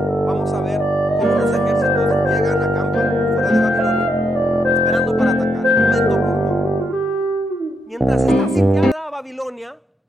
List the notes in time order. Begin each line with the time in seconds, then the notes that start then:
Already playing: G1 G3 A#3 D4
0.08 A4
0.37 G4
0.66 D#5
0.80 D5
1.09 D#5
1.21 G1 G3 A#3 D4 D5
1.38 A#4
1.54 D5
1.82 C5
1.96 A#4
2.11 D5
2.25 C5
2.38 A#4
2.93 G3 A#3 F4 C5
3.10 A#4
3.38 C5
3.48 F1 F3 A3 C4
3.79 F5
4.08 D#5
4.36 D5
4.64 C5
4.92 C5
5.06 A4
5.18 F3 A3 C4 C5
5.64 C5
5.76 G1 G3 A#3 D4
5.94 A#4
6.07 G4
6.21 F4
6.35 G4
6.50 F4
6.65 G4
6.80 F4
6.92 G4
8.00 C2
8.28 G3 C4 D#4
8.56 G2
8.82 G3 C4 D#4